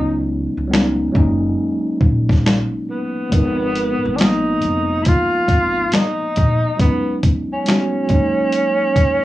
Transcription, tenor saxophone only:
Already playing: D#4
2.90 B3
4.15 D4
4.21 D#4
5.03 E4
5.07 F4
5.94 D#4
6.81 B3
7.52 C#4

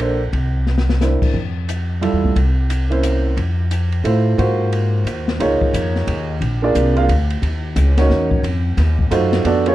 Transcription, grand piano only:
0.00 A#3 D4 A4 C5
1.00 A#3 D4 E4 C5
2.01 G3 E4 F4 A4
2.90 A#3 C#4 E4 C5
4.04 A3 E4 F4 C5
4.37 A#3 F4 F#4 C5
5.39 A#3 D#4 F4 G#4 C#5
6.62 A#3 D4 F4 G#4 D5
6.96 A#3 D4 F4 G#4 F5
7.97 A#3 C#4 D#4 F#4 C#5
9.11 A3 D#4 F4 F#4 C5
9.44 B3 D4 F#4 A4 D5
9.66 A#3 C#4 F4 G#4 C#5

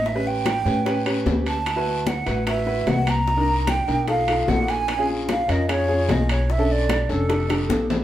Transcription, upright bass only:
Already playing: A1
0.65 A2
1.26 D2
2.26 A1
2.87 C2
3.88 B1
4.48 A#1
5.49 F2
6.09 B1
7.09 F1
7.70 A#1

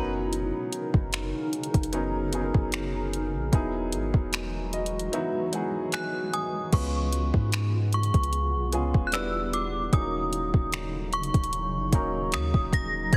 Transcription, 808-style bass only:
Already playing: F#1
0.94 F#1
1.74 F#1
2.55 F#1
3.34 A#1
3.53 E1
3.93 G#1
4.14 E1
6.73 C#2
7.34 G#2
8.14 C#2
8.54 B1
8.73 C#2
8.94 E1
9.93 D#1
10.54 D#1
11.34 D#1
11.74 F#1
11.93 D#1
12.33 D#2
12.54 D#1
13.13 E1

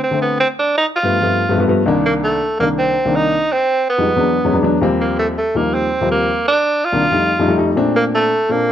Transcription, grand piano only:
0.11 D3 A3 C4
1.03 G2 F3 A3 B3
1.21 G2 F3 A3 B3
1.49 G2 F3 A3 B3
1.58 G2 F3 A3 B3
1.67 G2 F3 A3 B3
1.86 C2 D#3 A#3 D4
2.60 C2 D#3 A#3 D4
3.05 C2 D#3 A#3 D4
3.98 F2 G3 G#3 D#4
4.16 E2 F#3 G#3 B3 D4
4.44 E2 F#3 G#3 B3 C#4
4.53 E2 F#3 G#3 B3 D4
4.63 E2 F#3 G#3 B3 D4
4.81 D#2 F3 G3 A#3 C4
5.55 D#2 F3 G3 A#3 D#4
6.01 D#2 F3 G3 A#3 C4
6.93 C2 D#3 A#3 D4
7.11 F2 G3 A3 D#4
7.39 F2 G3 A3 D#4
7.48 F2 G3 A3 D#4
7.57 F2 G3 A3 D#4
7.75 A#2 A3 C4 D4
8.49 A#2 C4 D4 A4

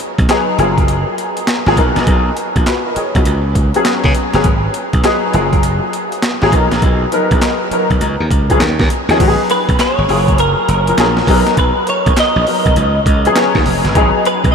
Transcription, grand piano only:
0.29 F#3 B3 D#4 G#4
0.59 F#3 A#3 F4 G#4
1.67 F#3 A#3 F4 G#4
1.77 F#3 B3 D#4 A#4
2.57 F4 A#4
2.67 F#4 B4
2.86 A#4 D#5
2.97 G#4 C#5
3.16 F#4 B4
3.75 F#3 B3 C#4 G#4
4.34 F#3 B3 C#4 G#4
5.04 F#3 B3 D#4 G#4
5.33 F#3 A#3 F4 G#4
6.42 F#3 A#3 F4 G#4
6.53 F#3 B3 D#4 A#4
7.12 F#3 B3 D#4 A#4
7.72 F#3 B3 D#4 A#4
8.50 F#3 B3 C#4 G#4
9.09 F3 C#4 D#4 G#4
9.20 F#3 B3 D#4 F#4
9.28 G#4
10.09 F#3 A#3 F4 G#4
10.88 F#3 A#3 F4 A#4
10.98 F#3 A#3 F4 G#4
11.28 F#3 B3 D#4 G#4
11.36 A#4
12.47 F#3 B3 D#4 A#4
13.26 F#3 B3 C#4 G#4
13.36 F#3 B3 C#4 G#4
13.95 F#3 B3 D#4 G#4

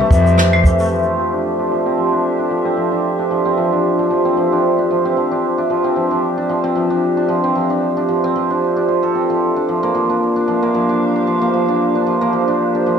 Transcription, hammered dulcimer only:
Already playing: E3 C4 D4
0.00 A3
0.12 E3
0.27 C4
0.54 C4
0.66 E3
0.80 A3
0.91 F3
1.06 C4
1.18 F3
1.33 D4
1.59 D4
1.71 F3
1.86 C4
1.98 F3
2.12 D4
2.39 D4
2.50 F3
2.65 C4
2.77 F3
2.92 D4
3.19 D4
3.31 F3
3.45 C4
3.57 F3
3.72 D4
3.99 D4
4.10 F3
4.25 C4
4.37 F3
4.52 D4
4.78 D4
4.91 F3
5.05 C4
5.17 F3
5.31 D4
5.58 D4
5.70 F3
5.84 C4
5.96 F3
6.11 D4
6.38 D4
6.49 F3
6.64 C4
6.75 F3
6.90 D4
7.17 D4
7.28 F3
7.44 C4
7.55 F3
7.70 D4
7.97 D4
8.09 F3
8.24 C4
8.36 F3
8.50 D4
8.76 D4
8.88 F4
9.03 A4
9.15 C4
9.30 F3
9.56 D4
9.69 F3
9.83 A#3
9.95 F3
10.10 D4
10.36 D4
10.48 F3
10.63 A#3
10.74 F3
10.89 D4
11.16 D4
11.27 F3
11.41 A#3
11.54 F3
11.68 D4
11.95 D4
12.06 F3
12.21 A#3
12.33 F3
12.48 D4
12.75 D4
12.86 F3

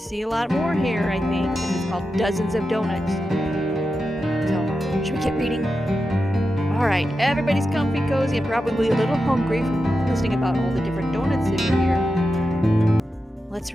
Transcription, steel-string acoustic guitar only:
0.49 F2 F3 G3 C4 F4
0.74 G3
0.97 F3
1.22 C4
1.43 F2 D4
1.56 F4
1.67 G3
1.90 F2
2.14 G3
2.36 F3
2.60 C4
2.83 F2 F4
3.07 G3
3.29 D#2 D#3 G3 A#3 D#4
3.53 G3
3.76 D#3
3.99 A#3
4.22 A#2 D#4
4.46 G3
4.68 D#2
4.92 G3
5.15 D#3
5.40 A#3
5.63 A#2 D#4
5.88 G3
6.10 G2
6.34 A#3
6.57 D3
6.80 D4
7.03 D2 D4
7.27 A#3
7.49 G2
7.74 A#3
7.96 D3
8.20 D4
8.44 D2 D4
8.67 A#3
8.90 C3 E3 A#3 C4 E4
9.14 A#3
9.37 E3
9.61 C4
9.84 G2 E4
10.07 A#3
10.30 C3
10.55 A#3
10.78 E3
11.02 C4
11.24 G2 E4
11.46 G3
11.58 A#3
11.69 F2 F3 G3 C4 G4
11.95 G3
12.17 F3
12.63 F3
12.87 C4

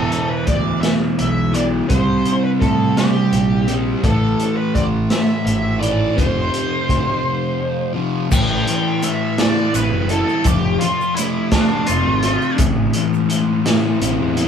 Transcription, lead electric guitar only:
Already playing: A4
0.30 B4
0.47 D5
0.81 E5
1.19 E5
1.55 D5
1.89 C5
2.44 B4
2.60 A4
2.97 G4
4.04 A4
4.57 B4
4.74 D5
5.11 E5
5.46 E5
5.80 D5
6.17 C5
8.32 G5
9.04 E5
9.40 D5
9.75 B4
10.11 A4
10.47 G4
10.80 F4
11.15 E4
11.52 D4
11.87 F4

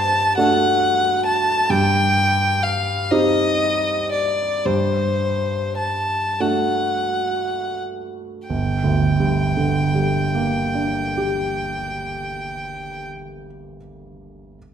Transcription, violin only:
Already playing: A5
0.38 F#5
1.26 A5
1.70 G5
2.64 F5
3.11 D#5
4.12 D5
4.65 C5
5.78 A5
6.41 F#5
8.48 G5

